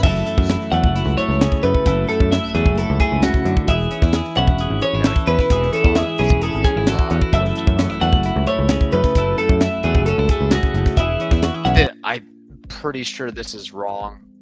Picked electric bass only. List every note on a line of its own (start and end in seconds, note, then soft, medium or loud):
0.03 0.21 F#1 loud
0.38 0.55 F#2 medium
0.72 0.85 E2 medium
0.84 1.01 F#1 medium
1.06 1.15 C#2 medium
1.28 1.46 C#2 medium
1.64 1.72 F#2 medium
1.86 2.04 F#1 loud
2.20 2.38 F#2 medium
2.55 2.67 E2 medium
2.65 2.83 F#1 medium
2.90 2.98 C#2 loud
3.12 3.29 C#2 medium
3.45 3.54 F#2 loud
3.68 3.86 E1 loud
4.02 4.20 E2 medium
4.37 4.49 B1 medium
4.47 4.65 E1 medium
4.70 4.79 G#1 medium
4.93 5.11 G#1 medium
5.27 5.36 E2 medium
5.50 5.68 E1 loud
5.84 6.02 E2 medium
6.20 6.32 B1 medium
6.30 6.48 E1 medium
6.55 6.63 G#1 medium
6.76 6.94 G#1 medium
7.11 7.19 E2 medium
7.33 7.50 F#1 loud
7.67 7.85 F#2 medium
8.02 8.14 E2 medium
8.12 8.30 F#1 medium
8.36 8.45 C#2 medium
8.59 8.76 C#2 medium
8.93 9.02 F#2 loud
9.16 9.33 F#1 loud
9.49 9.67 F#2 medium
9.84 9.96 E2 medium
9.95 10.12 F#1 medium
10.18 10.27 C#2 medium
10.41 10.58 C#2 medium
10.74 10.83 F#1 medium
10.97 11.15 E1 loud
11.32 11.49 E2 medium
11.65 11.78 B1 medium
11.77 11.87 E1 medium